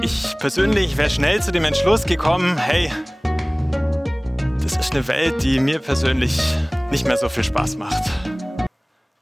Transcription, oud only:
0.24 0.38 D#5 medium
0.58 0.71 C#4 medium
1.04 1.23 D#5 medium
1.38 1.57 F4 medium
1.72 1.91 C#5 medium
2.05 2.56 D#4 medium
2.58 2.71 F#4 loud
2.91 2.99 D#4 loud
3.25 3.71 F#4 medium
3.73 4.04 C#4 medium
4.05 4.17 A#4 medium
4.39 4.71 D#4 medium
4.72 4.91 F#4 medium
5.25 5.38 A#3 medium
5.58 5.71 D#5 medium
5.92 6.05 C#4 medium
6.39 6.57 D#5 loud
6.72 6.91 F4 medium
7.05 7.24 C#5 medium
7.39 7.90 D#4 medium
7.92 8.05 F#4 loud
8.25 8.33 D#4 loud
8.59 8.67 F#4 medium

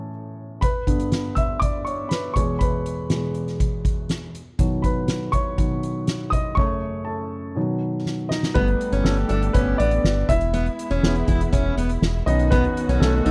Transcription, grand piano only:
0.00 0.65 A2 soft
0.00 0.64 E3 soft
0.00 0.64 C#4 soft
0.00 0.65 A4 soft
0.00 0.65 C#5 medium
0.00 0.64 A5 soft
0.00 0.65 C#6 medium
0.61 1.09 B4 medium
0.61 1.08 B5 medium
0.87 1.20 G2 soft
0.87 1.20 D3 soft
0.87 1.21 B3 soft
1.35 1.60 E5 medium
1.35 1.62 E6 medium
1.60 1.85 D5 medium
1.60 1.86 D6 medium
1.85 2.10 C#5 soft
1.85 2.11 C#6 medium
2.09 2.35 B4 medium
2.09 2.36 B5 medium
2.34 3.06 E2 soft
2.34 3.07 B2 soft
2.34 3.07 G#3 soft
2.34 2.59 C#5 soft
2.34 2.58 C#6 medium
2.59 4.06 B4 soft
2.59 4.05 B5 medium
3.10 3.33 E2 soft
3.10 3.33 B2 soft
3.10 3.33 G#3 soft
4.59 5.30 B2 soft
4.59 5.30 D#3 soft
4.59 5.30 F#3 soft
4.82 5.31 B4 medium
4.82 5.34 B5 medium
5.32 6.29 C#5 medium
5.32 6.35 C#6 medium
5.58 5.80 B2 soft
5.58 5.80 D#3 soft
5.58 5.81 F#3 soft
6.30 6.56 D#5 medium
6.30 6.57 D#6 medium
6.55 7.28 F#2 soft
6.55 7.28 C#3 soft
6.55 7.28 A3 medium
6.55 7.04 C#5 medium
6.55 7.07 C#6 medium
7.05 7.53 A4 soft
7.05 7.52 A5 medium
7.55 7.89 B2 soft
7.55 7.89 D#3 soft
7.55 7.89 F#3 medium
8.29 8.54 D#4 medium
8.29 8.56 D#5 medium
8.54 10.25 G3 medium
8.54 9.05 A3 soft
8.54 9.02 B3 medium
8.54 9.06 B4 medium
9.04 9.29 A3 soft
9.04 9.27 A4 medium
9.29 9.54 A3 medium
9.29 9.55 A4 medium
9.53 9.78 B3 medium
9.53 9.80 B4 medium
9.78 10.26 D4 medium
9.78 10.25 D5 medium
10.29 10.76 E4 medium
10.29 10.75 E5 loud
11.03 12.23 E3 soft
11.03 12.23 G#3 soft
11.03 12.24 B3 medium
12.26 12.60 D#3 medium
12.26 12.51 B3 medium
12.26 12.60 C#4 medium
12.26 12.50 D#4 medium
12.26 12.50 D#5 medium
12.51 12.98 B3 medium
12.51 13.02 B4 medium
13.00 13.25 A3 medium
13.00 13.23 A4 medium
13.25 13.30 A3 medium
13.25 13.30 A4 medium

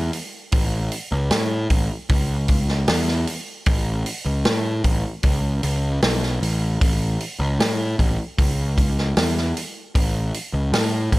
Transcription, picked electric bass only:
0.53 0.88 A1 medium
1.12 1.29 C#2 loud
1.31 1.66 A2 medium
1.70 1.88 A1 medium
2.10 2.84 C#2 medium
2.89 3.24 E2 medium
3.67 4.02 A1 medium
4.25 4.43 C#2 medium
4.46 4.81 A2 loud
4.84 5.02 A1 medium
5.24 5.59 C#2 medium
5.63 5.99 C#2 medium
6.02 6.38 B1 medium
6.41 6.77 A1 medium
6.81 7.17 A1 medium
7.39 7.57 C#2 medium
7.59 7.94 A2 medium
7.99 8.16 A1 medium
8.38 9.12 C#2 medium
9.17 9.52 E2 medium
9.95 10.30 A1 medium
10.53 10.71 C#2 medium
10.72 11.08 A2 medium
11.12 11.18 A1 medium

